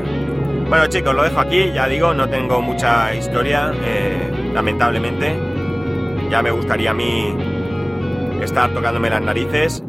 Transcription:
0.00 1.26 C#3 medium
0.00 4.90 C#3 medium
0.00 4.90 F#3 medium
0.00 4.91 F#4 loud
0.04 0.31 C#2 loud
0.04 1.25 F#3 medium
0.04 2.47 G#3 medium
0.04 0.35 C#4 loud
0.04 1.26 C#4 medium
0.04 1.28 F#4 medium
0.04 0.49 A#4 medium
0.09 1.28 G#4 medium
0.35 0.62 C#2 medium
0.35 0.65 G#4 medium
0.49 0.63 G#4 medium
0.65 0.92 C#2 medium
0.65 0.95 F#4 medium
0.65 1.28 B4 medium
0.96 1.23 C#2 loud
0.96 1.27 F#4 medium
1.26 1.54 C#2 loud
1.26 1.87 F#3 medium
1.26 1.88 C#4 medium
1.26 1.90 F#4 medium
1.26 1.58 G#4 loud
1.26 1.89 G#4 medium
1.26 1.89 C#5 loud
1.58 1.85 C#2 loud
1.58 1.87 C#4 medium
1.87 2.15 C#2 loud
1.87 2.47 F#3 medium
1.87 2.19 C#4 medium
1.87 2.50 C#4 medium
1.87 2.51 F#4 medium
1.87 2.51 G#4 medium
1.87 2.47 C#5 loud
2.19 2.46 A#1 medium
2.19 2.50 D#4 medium
2.48 2.76 B1 loud
2.48 3.70 B3 medium
2.48 4.92 B3 medium
2.48 2.80 C#4 medium
2.48 3.72 C#4 medium
2.48 2.82 F5 medium
2.48 4.47 B5 medium
2.52 3.73 F#4 medium
2.52 3.74 B4 medium
2.80 3.07 B1 medium
2.80 3.11 G#4 medium
2.80 3.12 D#5 medium
3.11 3.38 B1 medium
3.11 3.40 F#4 medium
3.11 3.73 C#5 loud
3.41 3.68 B1 loud
3.41 3.71 F#4 medium
3.71 3.99 B1 loud
3.71 4.31 B3 medium
3.71 4.33 C#4 medium
3.71 4.34 F#4 medium
3.71 4.02 G#4 medium
3.71 4.30 B4 loud
3.71 4.34 B4 medium
4.03 4.29 B1 loud
4.03 4.32 C#4 medium
4.32 4.60 B1 loud
4.32 4.94 B3 medium
4.32 4.64 C#4 medium
4.32 4.95 C#4 medium
4.32 4.95 F#4 medium
4.32 4.97 G#4 medium
4.32 4.95 B4 medium
4.63 4.90 F1 medium
4.63 4.94 D#4 medium
4.94 5.21 F#1 loud
4.94 9.78 A#2 medium
4.94 9.78 C#3 medium
4.94 5.25 F#3 medium
4.94 9.78 F#3 medium
4.94 5.25 A#3 medium
4.94 5.25 C#4 loud
4.94 5.25 C#4 medium
4.94 9.78 F#4 medium
4.94 5.25 F#4 loud
4.94 5.26 A#4 loud
5.25 5.52 F#1 medium
5.25 6.16 C#4 soft
5.25 6.18 F#4 soft
5.25 5.55 G#4 medium
5.25 5.57 B4 medium
5.56 5.83 F#1 loud
5.56 5.85 F#4 medium
5.56 6.19 A#4 medium
5.86 6.13 F#1 loud
5.86 6.17 F#4 medium
6.16 6.44 F#1 loud
6.16 6.76 A#3 medium
6.16 6.77 C#4 medium
6.16 6.79 F#4 medium
6.16 6.48 G#4 medium
6.16 6.78 G#4 loud
6.16 6.80 A#4 medium
6.48 6.74 F#1 loud
6.48 6.77 C#4 medium
6.77 7.05 F#1 loud
6.77 7.38 A#3 medium
6.77 7.08 C#4 medium
6.77 7.38 C#4 medium
6.77 7.39 F#4 medium
6.77 7.42 G#4 medium
6.77 7.40 A#4 medium
7.09 7.36 F1 medium
7.09 7.39 D#4 medium
7.38 7.66 F#1 loud
7.38 7.69 F#3 medium
7.38 7.70 A#3 medium
7.38 7.70 C#4 loud
7.38 7.70 C#4 medium
7.38 7.70 F#4 medium
7.38 7.70 A#4 medium
7.38 8.03 A#4 loud
7.70 7.97 F#1 medium
7.70 8.60 C#4 soft
7.70 8.63 F#4 soft
7.70 8.01 G#4 medium
8.01 8.27 F#1 medium
8.01 8.30 F#4 medium
8.01 8.33 B4 medium
8.31 8.58 F#1 medium
8.31 8.62 F#4 medium
8.31 9.51 A#4 medium
8.60 8.89 F#1 loud
8.60 9.22 A#3 medium
8.60 9.22 C#4 medium
8.60 9.24 F#4 medium
8.60 8.93 G#4 medium
8.60 9.25 A#4 medium
8.60 9.78 F6 soft
8.93 9.19 F#1 loud
8.93 9.22 C#4 medium
9.22 9.50 F#1 loud
9.22 9.78 A#3 medium
9.22 9.54 C#4 medium
9.22 9.78 C#4 medium
9.22 9.78 F#4 medium
9.22 9.78 A#4 medium
9.54 9.78 A#1 medium
9.54 9.78 D#4 medium

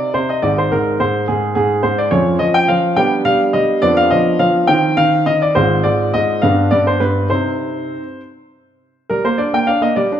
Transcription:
0.00 0.13 C3 soft
0.00 0.39 C4 soft
0.00 0.39 D#4 soft
0.00 0.14 D5 medium
0.14 0.42 C3 soft
0.14 0.28 C5 medium
0.29 0.43 D#5 medium
0.42 0.71 G#1 soft
0.42 0.71 G#2 soft
0.42 2.09 D#4 soft
0.42 0.57 D5 medium
0.58 0.72 C5 medium
0.72 0.99 G#2 soft
0.72 0.97 A#4 medium
1.00 1.27 G#2 soft
1.00 1.25 C5 medium
1.28 1.55 G#2 soft
1.28 1.53 G#4 medium
1.55 1.82 G#2 soft
1.55 1.81 G#4 medium
1.83 2.11 G#2 soft
1.83 1.98 C5 medium
1.98 2.13 D5 medium
2.11 2.40 F2 soft
2.11 2.38 F3 soft
2.11 2.93 C#4 soft
2.11 2.93 F4 soft
2.11 2.40 C#5 medium
2.39 2.68 F3 soft
2.39 2.54 D#5 medium
2.54 2.69 G5 medium
2.68 2.97 F3 soft
2.68 2.97 F5 medium
2.96 3.24 G3 soft
2.96 3.79 B3 soft
2.96 3.79 D4 soft
2.96 3.14 G5 medium
3.25 3.53 G3 soft
3.25 3.43 F5 medium
3.53 3.82 G3 soft
3.53 3.80 D#5 medium
3.82 4.11 F2 soft
3.82 4.10 F3 soft
3.82 4.65 B3 soft
3.82 4.65 D4 soft
3.82 3.97 D5 medium
3.97 4.12 F5 medium
4.10 4.38 F3 soft
4.10 4.40 D#5 medium
4.39 4.68 F3 soft
4.39 4.69 F5 medium
4.67 4.96 D#3 soft
4.67 5.51 C4 soft
4.67 5.51 D#4 soft
4.67 4.97 G5 medium
4.97 5.25 D#3 soft
4.97 5.26 F5 medium
5.26 5.55 D#3 soft
5.26 5.41 D#5 medium
5.42 5.56 D5 medium
5.55 5.84 G#1 soft
5.55 5.83 G#2 soft
5.55 6.39 C4 soft
5.55 6.39 F4 soft
5.55 5.84 C5 medium
5.83 6.13 G#2 soft
5.83 6.10 D5 medium
6.14 6.42 G#2 soft
6.14 6.43 D#5 medium
6.42 6.71 G2 soft
6.42 7.28 B3 soft
6.42 7.28 D4 soft
6.42 6.69 F5 medium
6.71 7.00 G2 soft
6.71 6.86 D5 medium
6.87 7.02 C5 medium
7.00 7.30 G2 soft
7.00 7.28 B4 medium
7.30 7.94 C3 soft
7.30 8.03 C4 soft
7.30 8.03 D#4 soft
7.30 8.20 C5 medium
9.10 9.24 G3 soft
9.10 9.24 A#4 medium
9.25 9.40 A#3 soft
9.25 9.39 C5 medium
9.38 9.54 D4 soft
9.38 9.53 D5 medium
9.53 9.69 A#3 soft
9.53 9.68 G5 medium
9.67 9.83 D4 soft
9.67 9.82 F5 medium
9.81 9.97 A#3 soft
9.81 9.97 D#5 medium
9.96 10.11 G3 soft
9.96 10.14 D5 medium
10.12 10.19 D4 soft

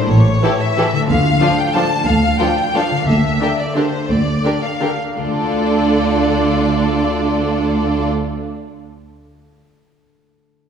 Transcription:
0.00 1.02 A2 soft
0.00 0.95 A3 soft
0.00 1.07 E4 soft
0.06 0.35 A1 medium
0.06 1.09 G4 soft
0.10 0.36 A2 medium
0.10 0.60 C#5 medium
0.43 0.51 E3 soft
0.43 0.51 E4 soft
0.43 0.52 G4 soft
0.43 0.52 A4 soft
0.60 0.94 E5 medium
0.77 0.85 E3 soft
0.77 0.85 E4 soft
0.77 0.86 G4 soft
0.77 0.86 A4 soft
0.92 2.90 D3 soft
0.92 1.01 E5 medium
0.97 3.03 A3 soft
1.01 2.99 D4 soft
1.06 1.35 D2 medium
1.06 3.07 F4 soft
1.06 1.58 F5 medium
1.10 1.35 D2 medium
1.41 1.49 F3 soft
1.41 1.50 D4 soft
1.41 1.49 F4 soft
1.41 1.50 A4 soft
1.58 1.75 G5 medium
1.75 1.83 F3 soft
1.75 1.83 D4 soft
1.75 1.83 F4 soft
1.75 1.84 A4 soft
1.75 2.07 A5 medium
2.07 2.33 D2 medium
2.07 2.40 F5 medium
2.40 2.49 F3 soft
2.40 2.49 D4 soft
2.40 2.48 F4 soft
2.40 2.48 A4 soft
2.40 2.75 G5 medium
2.74 2.83 F3 soft
2.74 2.84 D4 soft
2.74 2.82 F4 soft
2.74 2.82 A4 soft
2.74 3.08 F5 medium
2.91 5.10 D3 soft
2.95 5.13 A#3 soft
3.00 5.30 D4 soft
3.04 5.17 G4 soft
3.08 3.34 D2 soft
3.08 3.35 D2 soft
3.08 3.58 E5 soft
3.41 3.49 D3 soft
3.41 3.49 D4 soft
3.41 3.50 G4 soft
3.41 3.50 A#4 soft
3.59 3.76 D5 soft
3.76 3.84 D3 soft
3.76 3.84 D4 soft
3.76 3.84 G4 soft
3.76 3.84 A#4 soft
3.76 4.10 C5 soft
4.10 4.37 D2 soft
4.10 4.62 D5 medium
4.45 4.53 D3 soft
4.45 4.53 D4 soft
4.45 4.53 G4 soft
4.45 4.53 A#4 soft
4.63 5.00 F5 soft
4.80 4.88 D3 soft
4.80 4.89 D4 soft
4.80 4.89 G4 soft
4.80 4.90 A#4 soft
5.17 8.08 D2 soft
5.17 8.09 D2 soft
5.17 9.07 D3 soft
5.17 8.08 D3 soft
5.17 8.08 D4 soft
5.17 8.08 F4 soft
5.17 8.08 A4 soft
5.17 8.08 D5 soft
5.24 8.57 A3 soft
5.31 8.53 D4 soft
5.38 8.60 F4 soft
5.45 8.67 D5 soft

